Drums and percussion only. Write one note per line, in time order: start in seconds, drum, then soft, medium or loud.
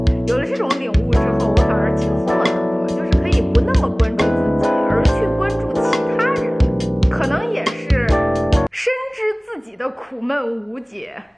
0.07 kick medium
0.28 closed hi-hat medium
0.54 cross-stick soft
0.70 cross-stick loud
0.70 closed hi-hat medium
0.94 kick medium
1.13 kick medium
1.13 cross-stick soft
1.13 closed hi-hat medium
1.40 closed hi-hat medium
1.57 kick loud
1.57 closed hi-hat medium
2.02 closed hi-hat medium
2.28 closed hi-hat soft
2.45 cross-stick loud
2.45 closed hi-hat medium
2.88 closed hi-hat medium
3.12 kick medium
3.32 kick medium
3.32 closed hi-hat medium
3.55 kick medium
3.75 kick medium
3.75 closed hi-hat medium
4.00 kick medium
4.00 cross-stick soft
4.19 cross-stick loud
4.19 closed hi-hat medium
4.63 closed hi-hat medium
5.05 kick loud
5.05 closed hi-hat medium
5.50 closed hi-hat soft
5.75 closed hi-hat soft
5.93 cross-stick loud
5.93 closed hi-hat medium
6.20 cross-stick soft
6.36 closed hi-hat medium
6.60 kick medium
6.80 closed hi-hat medium
7.03 kick medium
7.24 closed hi-hat medium
7.66 cross-stick loud
7.66 closed hi-hat medium
7.90 kick medium
8.09 kick medium
8.09 cross-stick soft
8.09 closed hi-hat medium
8.36 closed hi-hat soft
8.53 kick loud
8.53 closed hi-hat medium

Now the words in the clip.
有了这种领悟之后，我反而轻松了很多，就是可以不那么关注自己，而去关注其他人。可能也是深知自己的苦闷无解，